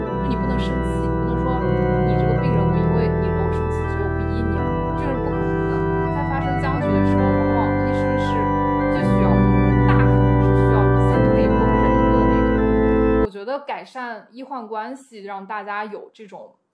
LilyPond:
<<
  \new Staff \with { instrumentName = "Pipe organ" } { \time 3/4 \key e \minor \tempo 4 = 82 b'2 c''4 | b'8 a'4. g'4 | b'8 g'16 a'16 g'4 e''8 fis''16 e''16 | d''8 c''4. b'8. c''16 |
d''4 b'4 g'8. b'16 | c''8 b'4. a'4 | }
  \new Staff \with { instrumentName = "Pipe organ" } { \clef bass \time 3/4 \key e \minor <b,, b, e g e'>2 <b,, b, dis fis fis'>4 | <e,, e, e g e'>2. | <g,, g, e b e'>2. | <g,, g, g b d'>2. |
<b,, b, g b d'>2. | <a,, a, a c' e'>2. | }
>>